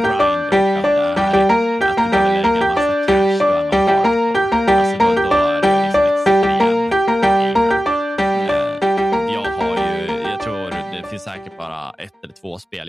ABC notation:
X:1
M:4/4
L:1/8
Q:1/4=188
K:Gdor
V:1 name="Grand piano"
[Ggg'] [Ddd']2 [G,Gg]2 [Ddd']2 [G,Gg] | [G,Gg] [B,Bb]2 [Ggg'] [B,Bb] [G,Gg]2 [B,Bb] | [Ggg'] [Ddd']2 [G,Gg]2 [Ddd']2 [G,Gg] | [G,Gg] [B,Bb]2 [Ggg'] [B,Bb] [G,Gg]2 [B,Bb] |
[Ggg'] [Ddd']2 [G,Gg]2 [Ddd']2 [G,Gg] | [G,Gg] [B,Bb]2 [Ggg'] [B,Bb] [G,Gg]2 [B,Bb] | [Ggg'] [Ddd']2 [G,Gg]2 [Ddd']2 [G,Gg] | [G,Gg] [B,Bb]2 [Ggg'] [B,Bb] [G,Gg]2 [B,Bb] |
[Ggg'] [Ddd']2 [G,Gg]2 [Ddd']2 [G,Gg] | [G,Gg] [B,Bb]2 [Ggg'] [B,Bb] [G,Gg]2 [B,Bb] |]